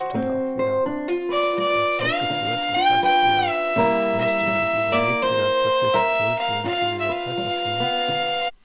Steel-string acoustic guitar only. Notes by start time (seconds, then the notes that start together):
Already playing: F#4 C5
0.14 A3 C4
0.59 C5
0.86 G2 D4
1.08 F4
1.29 B4
1.58 G3
2.03 D4
2.30 D3
2.76 F4
3.02 G3 B4
3.76 C3 G3 A#3 E4 A#4
4.21 A#4
4.47 G3
4.92 A#3
5.22 G2
5.94 G3 A#4
6.64 G2 F4
7.09 B4
7.37 G3
7.80 B3
8.08 D3